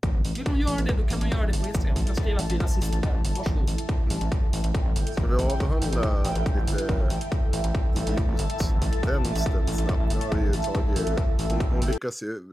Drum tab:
HH |x-oxx-oxx-oxx-ox|x-oxx-oxx-oxx-ox|x-oxx-oxx-oxx-ox|x-oxx-oxx-oxx-ox|
BD |o---o---o---o---|o-o-o---o---o---|o---o---o---o---|o-o-o---o---o---|

HH |x-oxx-oxx-oxx-ox|x-oxx-oxx-oxx-ox|x-oxx-oxx-oxx-ox|
BD |o---o---o---o---|o-o-o---o---o---|o---o---o---o---|